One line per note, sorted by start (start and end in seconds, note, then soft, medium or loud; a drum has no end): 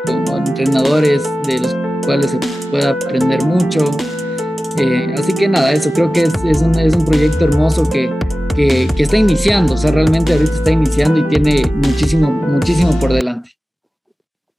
0.04 1.59 E3 medium
0.04 1.60 A3 medium
0.04 0.25 A4 loud
0.04 closed hi-hat medium
0.08 1.61 C4 medium
0.08 1.62 E4 medium
0.26 0.44 F4 medium
0.26 closed hi-hat medium
0.46 0.64 G4 medium
0.46 closed hi-hat medium
0.66 0.84 A4 medium
0.66 closed hi-hat medium
0.72 closed hi-hat medium
0.79 closed hi-hat soft
0.85 1.22 B4 medium
0.85 snare loud
0.85 closed hi-hat medium
1.05 closed hi-hat medium
1.24 1.42 A4 medium
1.24 closed hi-hat medium
1.44 1.62 A4 medium
1.44 closed hi-hat medium
1.51 closed hi-hat medium
1.57 3.16 F3 medium
1.57 closed hi-hat medium
1.63 3.17 A3 medium
1.63 3.18 C4 medium
1.63 1.81 C5 loud
1.63 closed hi-hat medium
1.67 3.19 F4 medium
1.83 2.01 A4 medium
2.03 2.21 B4 medium
2.03 closed hi-hat medium
2.22 2.40 A4 medium
2.22 closed hi-hat medium
2.42 2.79 A4 medium
2.42 snare loud
2.42 closed hi-hat medium
2.62 closed hi-hat medium
2.81 2.99 B4 medium
2.81 closed hi-hat medium
3.01 3.19 C5 medium
3.01 closed hi-hat medium
3.17 4.73 E3 medium
3.17 4.74 A3 medium
3.17 3.38 A4 loud
3.17 closed hi-hat medium
3.22 4.75 C4 medium
3.22 4.76 E4 medium
3.40 3.58 F4 medium
3.40 closed hi-hat medium
3.60 3.78 G4 medium
3.60 closed hi-hat medium
3.80 3.97 A4 medium
3.80 closed hi-hat medium
3.86 closed hi-hat medium
3.93 closed hi-hat soft
3.99 4.36 B4 medium
3.99 snare loud
3.99 closed hi-hat medium
4.19 closed hi-hat medium
4.38 4.56 A4 medium
4.38 closed hi-hat medium
4.57 4.75 A4 medium
4.57 closed hi-hat medium
4.64 closed hi-hat medium
4.71 5.91 E3 medium
4.71 closed hi-hat medium
4.76 5.92 G3 medium
4.76 5.93 B3 medium
4.76 4.95 B4 loud
4.76 closed hi-hat medium
4.81 5.94 E4 medium
4.97 5.15 G4 medium
5.17 5.34 A4 medium
5.17 closed hi-hat soft
5.23 closed hi-hat medium
5.30 closed hi-hat medium
5.36 5.54 G4 medium
5.36 closed hi-hat medium
5.55 5.93 G4 loud
5.55 snare loud
5.55 closed hi-hat medium
5.76 closed hi-hat medium
5.94 6.30 E3 soft
5.94 6.34 G3 soft
5.94 6.35 B3 medium
5.94 6.35 E4 medium
5.94 6.13 A4 medium
5.94 closed hi-hat medium
6.15 6.32 B4 medium
6.15 closed hi-hat medium
6.15 open hi-hat medium
6.20 closed hi-hat medium
6.25 closed hi-hat medium
6.30 7.86 E3 medium
6.30 7.88 A3 medium
6.30 closed hi-hat medium
6.34 6.53 A1 loud
6.34 7.89 C4 medium
6.34 7.90 E4 medium
6.34 6.52 A4 loud
6.34 kick loud
6.34 closed hi-hat medium
6.54 6.92 A1 loud
6.54 6.72 F4 medium
6.54 closed hi-hat medium
6.73 6.91 G4 medium
6.73 closed hi-hat medium
6.93 7.34 A1 loud
6.93 7.11 A4 medium
6.93 kick medium
6.93 closed hi-hat medium
7.00 closed hi-hat medium
7.06 closed hi-hat soft
7.13 7.50 B4 medium
7.13 snare loud
7.13 closed hi-hat medium
7.32 7.44 E2 loud
7.32 closed hi-hat medium
7.43 7.52 A1 loud
7.52 7.90 C2 loud
7.52 7.70 A4 medium
7.52 closed hi-hat medium
7.72 7.89 A4 medium
7.72 closed hi-hat medium
7.78 closed hi-hat medium
7.85 9.43 F3 medium
7.85 closed hi-hat medium
7.90 9.44 A3 medium
7.90 9.46 C4 medium
7.90 8.09 C5 loud
7.90 closed hi-hat medium
7.94 9.47 F4 medium
8.11 8.29 A4 medium
8.21 8.49 F1 loud
8.21 kick loud
8.30 8.48 B4 medium
8.30 closed hi-hat medium
8.50 8.71 C2 loud
8.50 8.68 A4 medium
8.50 kick medium
8.50 closed hi-hat medium
8.70 8.88 F2 loud
8.70 9.07 A4 medium
8.70 snare loud
8.70 closed hi-hat medium
8.89 9.30 F1 loud
8.89 kick medium
8.89 closed hi-hat medium
9.09 9.27 B4 medium
9.09 closed hi-hat medium
9.29 9.47 E1 loud
9.29 9.46 C5 medium
9.29 closed hi-hat medium
9.45 9.67 A1 loud
9.45 11.00 E3 medium
9.45 11.01 A3 medium
9.45 9.66 A4 loud
9.45 kick loud
9.45 closed hi-hat medium
9.49 11.02 C4 medium
9.49 11.03 E4 medium
9.68 10.05 A1 loud
9.68 9.85 F4 medium
9.68 closed hi-hat medium
9.87 10.05 G4 medium
9.87 closed hi-hat medium
10.07 10.63 A1 loud
10.07 10.25 A4 medium
10.07 kick medium
10.07 closed hi-hat medium
10.14 closed hi-hat medium
10.20 closed hi-hat soft
10.26 10.63 B4 medium
10.26 snare loud
10.26 closed hi-hat medium
10.46 closed hi-hat medium
10.66 11.03 A1 loud
10.66 10.83 A4 medium
10.66 closed hi-hat medium
10.85 11.03 A4 medium
10.85 closed hi-hat medium
10.92 closed hi-hat medium
10.99 12.19 E3 medium
10.99 closed hi-hat medium
11.04 12.20 G3 medium
11.04 12.21 B3 medium
11.04 11.23 B4 loud
11.04 closed hi-hat medium
11.08 12.22 E4 medium
11.24 11.42 G4 medium
11.35 11.56 E1 loud
11.35 kick loud
11.44 11.62 A4 medium
11.44 closed hi-hat soft
11.51 11.63 G1 loud
11.51 closed hi-hat medium
11.57 closed hi-hat medium
11.64 11.85 E1 loud
11.64 11.81 G4 medium
11.64 kick medium
11.64 closed hi-hat medium
11.83 12.02 B1 loud
11.83 12.20 G4 medium
11.83 snare loud
11.83 closed hi-hat medium
12.03 12.22 E1 loud
12.03 kick medium
12.03 closed hi-hat medium
12.21 12.57 E3 soft
12.21 12.62 G3 soft
12.21 12.62 B3 medium
12.21 12.63 E4 medium
12.21 12.40 A4 medium
12.42 12.60 B4 medium
12.59 12.81 A1 loud
12.59 13.21 E3 medium
12.59 13.21 A3 medium
12.59 12.79 A4 loud
12.59 kick loud
12.59 closed hi-hat medium
12.59 crash loud
12.63 13.21 C4 medium
12.63 13.21 E4 medium
12.81 13.19 A1 loud
12.81 12.99 F4 medium
12.81 closed hi-hat medium
12.92 closed hi-hat medium
13.01 13.19 G4 medium
13.01 closed hi-hat medium